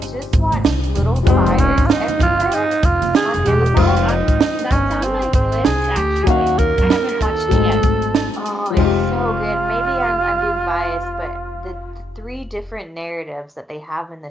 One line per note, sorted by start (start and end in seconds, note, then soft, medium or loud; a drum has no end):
0.00 0.24 G1 medium
0.00 1.21 F3 medium
0.00 1.23 G#3 medium
0.00 1.23 C4 medium
0.00 1.24 D#4 medium
0.00 1.25 G4 medium
0.00 closed hi-hat medium
0.00 shaker medium
0.22 closed hi-hat medium
0.22 shaker soft
0.33 0.60 G#1 medium
0.33 kick loud
0.33 closed hi-hat medium
0.33 shaker soft
0.52 closed hi-hat soft
0.52 high conga medium
0.52 shaker medium
0.64 0.91 C2 medium
0.64 snare loud
0.64 shaker medium
0.84 closed hi-hat soft
0.84 shaker soft
0.95 1.22 E1 medium
0.95 closed hi-hat medium
0.95 low conga medium
0.95 shaker soft
1.15 closed hi-hat soft
1.15 shaker medium
1.23 1.70 F1 loud
1.23 3.71 F3 medium
1.23 3.72 G#3 medium
1.23 3.73 C4 medium
1.23 kick loud
1.23 closed hi-hat medium
1.27 1.61 C4 medium
1.27 3.73 D#4 medium
1.27 1.36 G4 medium
1.27 shaker medium
1.36 3.78 F4 medium
1.46 closed hi-hat medium
1.46 high conga soft
1.46 shaker soft
1.58 1.88 C#4 medium
1.58 kick medium
1.58 closed hi-hat medium
1.58 low conga medium
1.58 shaker soft
1.78 1.88 G#1 medium
1.78 kick medium
1.78 closed hi-hat medium
1.78 shaker soft
1.86 1.93 F4 medium
1.86 snare loud
1.86 shaker medium
1.91 2.21 D#4 medium
2.08 closed hi-hat medium
2.08 high conga medium
2.08 shaker soft
2.19 2.47 G1 medium
2.19 2.55 F4 loud
2.19 kick medium
2.19 closed hi-hat medium
2.19 high conga soft
2.19 low conga medium
2.19 shaker soft
2.40 closed hi-hat medium
2.40 shaker soft
2.52 2.86 D#4 loud
2.52 closed hi-hat medium
2.52 shaker medium
2.71 closed hi-hat medium
2.71 shaker soft
2.83 3.10 F1 medium
2.83 3.15 F4 medium
2.83 kick loud
2.83 closed hi-hat medium
2.83 shaker soft
3.02 closed hi-hat soft
3.02 high conga medium
3.02 shaker soft
3.14 3.49 G#4 medium
3.14 snare loud
3.14 shaker medium
3.34 3.44 F1 medium
3.34 closed hi-hat soft
3.34 shaker soft
3.46 3.72 E1 medium
3.46 3.80 G4 medium
3.46 closed hi-hat medium
3.46 low conga medium
3.46 shaker soft
3.65 closed hi-hat soft
3.65 shaker medium
3.73 4.20 F1 loud
3.73 6.21 F3 medium
3.73 6.22 G#3 medium
3.73 6.23 C5 medium
3.73 kick loud
3.73 crash medium
3.78 6.24 D#4 medium
3.78 4.11 F4 medium
3.78 3.87 F4 medium
3.87 6.28 G5 medium
3.96 closed hi-hat medium
4.09 4.71 D#4 medium
4.09 closed hi-hat medium
4.28 4.38 G#1 medium
4.28 kick medium
4.28 closed hi-hat soft
4.41 snare loud
4.59 closed hi-hat medium
4.71 5.24 G1 medium
4.71 5.05 C#4 medium
4.71 kick medium
4.71 closed hi-hat medium
4.91 closed hi-hat medium
5.02 5.34 C4 medium
5.02 closed hi-hat medium
5.22 closed hi-hat soft
5.33 5.60 G#1 medium
5.33 5.67 C4 medium
5.33 kick loud
5.33 closed hi-hat medium
5.52 closed hi-hat soft
5.65 5.91 C2 medium
5.65 5.98 G#4 loud
5.65 snare loud
5.84 closed hi-hat soft
5.96 6.23 D2 medium
5.96 6.25 G4 medium
5.96 closed hi-hat medium
6.16 closed hi-hat soft
6.23 6.70 D#2 loud
6.23 7.47 F#3 medium
6.23 7.48 A#3 medium
6.23 7.49 C#4 medium
6.23 6.29 G#4 medium
6.23 kick loud
6.23 closed hi-hat medium
6.27 7.50 D#4 medium
6.27 6.60 F#4 loud
6.27 7.51 F5 medium
6.47 closed hi-hat medium
6.58 7.23 A#4 loud
6.58 kick medium
6.58 closed hi-hat medium
6.78 6.88 F#2 medium
6.78 kick medium
6.78 closed hi-hat soft
6.90 snare loud
7.09 closed hi-hat medium
7.21 7.47 D#2 medium
7.21 8.46 A4 medium
7.21 kick medium
7.21 closed hi-hat medium
7.40 closed hi-hat soft
7.48 7.78 G#1 medium
7.48 8.73 F#3 medium
7.48 8.73 A3 medium
7.48 8.74 C4 medium
7.48 kick medium
7.48 closed hi-hat medium
7.53 8.72 G#3 medium
7.53 8.75 D#4 medium
7.72 closed hi-hat soft
7.83 8.27 G#1 medium
7.83 kick medium
7.83 closed hi-hat medium
8.02 closed hi-hat soft
8.15 snare loud
8.34 closed hi-hat soft
8.46 closed hi-hat medium
8.66 closed hi-hat soft
8.70 12.70 F3 medium
8.70 12.71 G#3 medium
8.77 12.73 F1 medium
8.77 12.73 C4 medium
8.77 12.75 D#4 medium
8.77 12.04 F4 medium
8.77 kick medium
8.77 crash medium
8.84 12.76 G4 medium